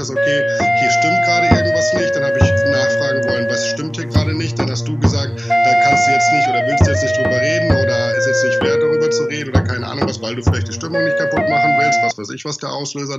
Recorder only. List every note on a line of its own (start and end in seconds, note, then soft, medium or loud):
0.16 0.62 C#5 medium
0.60 1.56 F5 medium
1.54 2.01 D#5 medium
1.99 3.74 C#5 medium
5.50 6.46 F5 loud
6.45 6.55 F#5 medium
6.53 6.62 F5 medium
6.61 6.73 D#5 medium
6.72 6.80 F5 medium
6.82 6.87 D#5 medium
6.86 6.96 C#5 medium
6.94 7.72 D#5 medium
7.71 8.07 C#5 medium
8.07 8.15 C#5 medium
8.14 8.60 C5 medium
8.62 9.27 A#4 medium
10.94 11.39 C#5 medium
11.37 11.52 D#5 medium
11.37 11.42 F5 medium
11.51 12.11 F5 medium